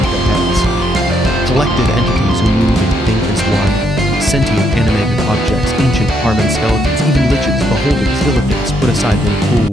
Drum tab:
CC |x---------------|----------------|x-x-x-x---------|----------------|
HH |----o---o---o---|----------------|----------------|o---o---o---o---|
SD |----o-------o---|o---------------|----o---o-o-o-o-|----o-------o---|
T1 |----------------|----o-o---------|----------------|----------------|
T2 |----------------|--------o-------|----------------|----------------|
FT |----------------|------------o-o-|----------------|----------------|
BD |o--o---oo-------|o-------o-------|o--o--o-o-------|o-------o-o---o-|

CC |----------------|x---------------|----------------|x---------------|
HH |o---o---o---o---|----o---o---o---|o---o---o---o---|----o---o---o---|
SD |----o-------o---|----o-------o---|----o-------o---|----o-------o---|
T1 |----------------|----------------|----------------|----------------|
T2 |----------------|----------------|----------------|----------------|
FT |----------------|----------------|----------------|----------------|
BD |o-------o-o---o-|o-------o-o---o-|o-------o-o---o-|o-------o-o---o-|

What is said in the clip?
at their heads, collective entities who move and think as one, sentient animated objects, ancient carven skeletons, even liches, beholders, illithids put aside their cruel